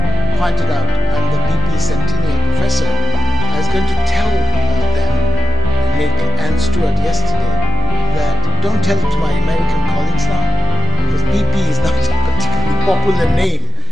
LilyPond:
<<
  \new Staff \with { instrumentName = "Celesta" } { \time 4/4 \key g \mixolydian \tempo 4 = 107 r2 c'''2~ | c'''8 r8 a''2. | r2 e''4 b'4~ | b'8 r4. g'2 |
a'2. r4 | d''4 b''4 d'''4 b''4 | }
  \new Staff \with { instrumentName = "Soft synth lead" } { \time 4/4 \key g \mixolydian e''8 d''2. r8 | c''4. a''8 g''4 f''4 | e''8 d''2. r8 | f''4. g''2 r8 |
b''8 a''4 g''8 f''4. r8 | c''4. a''8 g''4. f''8 | }
  \new Staff \with { instrumentName = "Analog synth pad" } { \time 4/4 \key g \mixolydian << { <e'' g''>1 | <g'' b''>1~ | <g'' b''>1 | <d'' f'' c'''>1~ |
<d'' f'' c'''>1 | <e'' b''>1 | } \\ { f'1 | g'1~ | g'1 | g'1~ |
g'1~ | g'1 | } >> }
  \new Staff \with { instrumentName = "Overdriven electric guitar" } { \time 4/4 \key g \mixolydian <g, d f c' d' g'>8 <f c' d' g'>4. <f c' d' g'>2 | <c g b e' g'>8 <e' g'>4. <g b g'>2 | <c g b e' g'>8 <b e' g'>4. <g b e' g'>2 | <g, d f c' d' g'>8 <f c' d' g'>4. <f c' d' g'>2 |
<g, d f c' d' g'>8 <f c' d' g'>4. <f c' d' g'>2 | <c g b e' g'>8 <e' g'>4. <g b e' g'>2 | }
  \new Staff \with { instrumentName = "Clean electric guitar" } { \time 4/4 \key g \mixolydian <g, d f c' d'>8 f8 c'8 d'8 d8 c'8 f8 c'8 | c8 g8 b4 g8 b8 g8 b8 | c8 g8 b8 e'8 g8 b8 g8 b8 | g,8 f8 c'8 f'8 d8 c'8 f8 c'8 |
g,8 f8 c'8 f'8 d8 c'8 f8 c'8 | c8 g8 a16 b16 e'8 g8 a16 b16 g8 b8 | }
  \new Staff \with { instrumentName = "Analog synth bass" } { \clef bass \time 4/4 \key g \mixolydian g,,8 g,,8 g,,8 g,,8 g,,8 g,,8 g,,8 g,,8 | c,8 c,8 c,8 c,8 c,8 c,8 c,8 c,8 | c,8 c,8 c,8 c,8 c,8 c,8 c,8 c,8 | g,,8 g,,8 g,,8 g,,8 g,,8 g,,8 g,,8 g,,8 |
g,,8 g,,8 g,,8 g,,8 g,,8 g,,8 g,,8 g,,8 | c,8 c,8 c,8 c,8 c,8 c,8 c,8 c,8 | }
>>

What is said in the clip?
pointed out I'm the BP Centennial professor. I was going to tell them, Nick and Stuart, yesterday that don't tell it to my American colleagues now because BP is not a particularly popular name